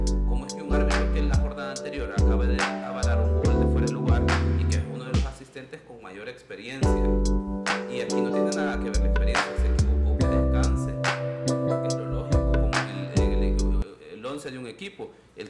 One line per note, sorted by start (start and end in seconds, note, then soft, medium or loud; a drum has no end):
0.00 0.37 G1 loud
0.00 0.48 G3 medium
0.00 0.49 D4 medium
0.00 0.49 F#4 medium
0.00 0.50 A4 medium
0.00 0.51 B4 loud
0.00 3.47 A5 medium
0.07 closed hi-hat medium
0.49 closed hi-hat medium
0.69 1.42 A1 medium
0.69 1.67 G3 medium
0.69 1.68 D4 medium
0.69 1.68 F#4 medium
0.69 1.69 A4 medium
0.73 1.70 D5 medium
0.91 clap loud
0.91 closed hi-hat medium
1.34 kick loud
1.34 closed hi-hat medium
1.76 closed hi-hat medium
1.97 2.06 B1 soft
2.16 2.54 B1 loud
2.16 3.01 G3 medium
2.16 3.02 D4 medium
2.16 2.61 F#4 medium
2.16 2.61 A4 medium
2.16 kick medium
2.16 closed hi-hat medium
2.21 2.62 B4 medium
2.60 2.81 E5 medium
2.60 2.81 G5 medium
2.60 clap loud
2.60 closed hi-hat medium
2.82 3.02 E5 medium
3.03 3.39 D#2 medium
3.03 3.23 B4 medium
3.03 3.23 D5 medium
3.03 closed hi-hat medium
3.24 3.65 G4 medium
3.24 3.47 B4 medium
3.43 3.81 D2 loud
3.43 3.86 D3 loud
3.43 3.87 A3 loud
3.43 3.87 C4 loud
3.43 3.87 E4 loud
3.43 3.88 F#4 loud
3.43 kick loud
3.43 closed hi-hat medium
3.48 3.88 B4 loud
3.87 closed hi-hat medium
4.07 4.80 E2 medium
4.07 5.13 D3 medium
4.07 5.14 A3 medium
4.07 5.14 C4 medium
4.07 5.15 E4 medium
4.07 5.15 F#4 medium
4.07 kick medium
4.11 5.15 B4 medium
4.29 clap loud
4.29 closed hi-hat medium
4.72 closed hi-hat medium
5.14 kick loud
5.14 snare medium
6.81 7.37 G1 loud
6.81 7.66 G3 loud
6.81 7.67 D4 loud
6.81 7.67 F#4 loud
6.81 7.68 A4 loud
6.81 kick loud
6.81 closed hi-hat medium
6.86 7.68 B4 loud
7.25 closed hi-hat medium
7.47 7.55 A1 soft
7.67 clap loud
7.67 closed hi-hat medium
8.08 8.23 G3 medium
8.08 8.23 D4 medium
8.08 8.24 F#4 medium
8.08 8.25 A4 medium
8.08 closed hi-hat medium
8.12 8.25 B4 loud
8.29 9.42 G3 medium
8.29 9.42 D4 medium
8.29 9.43 F#4 medium
8.29 9.43 A4 medium
8.34 9.44 D5 loud
8.52 closed hi-hat medium
8.73 8.82 A1 soft
8.94 9.30 A1 medium
8.94 closed hi-hat medium
9.16 cross-stick medium
9.36 clap loud
9.36 closed hi-hat medium
9.58 9.76 B1 loud
9.79 10.15 C#2 loud
9.79 kick medium
9.79 closed hi-hat medium
10.19 10.75 C2 loud
10.19 11.04 C3 loud
10.19 11.05 C4 loud
10.19 11.05 E4 loud
10.19 11.06 B4 loud
10.19 kick loud
10.19 closed hi-hat medium
10.24 11.06 D5 loud
10.63 closed hi-hat medium
10.85 10.93 A1 soft
11.05 clap loud
11.05 closed hi-hat medium
11.46 11.61 C3 medium
11.46 11.61 C4 medium
11.46 11.62 E4 medium
11.46 11.62 B4 medium
11.46 closed hi-hat medium
11.50 11.63 D5 loud
11.67 12.10 C3 medium
11.67 12.10 C4 medium
11.67 12.11 E4 medium
11.67 12.12 B4 medium
11.71 12.12 E5 loud
11.90 closed hi-hat medium
12.11 12.20 A1 soft
12.30 12.68 A1 loud
12.30 13.15 C3 medium
12.30 13.16 C4 medium
12.30 13.16 E4 medium
12.30 13.17 B4 medium
12.30 kick medium
12.30 closed hi-hat medium
12.35 13.17 D5 loud
12.54 cross-stick medium
12.75 clap loud
12.75 closed hi-hat medium
13.15 13.82 G1 loud
13.15 13.82 G3 medium
13.15 13.82 D4 medium
13.15 13.82 F#4 medium
13.15 13.82 A4 medium
13.15 kick loud
13.15 closed hi-hat medium
13.19 13.82 B4 loud
13.59 closed hi-hat medium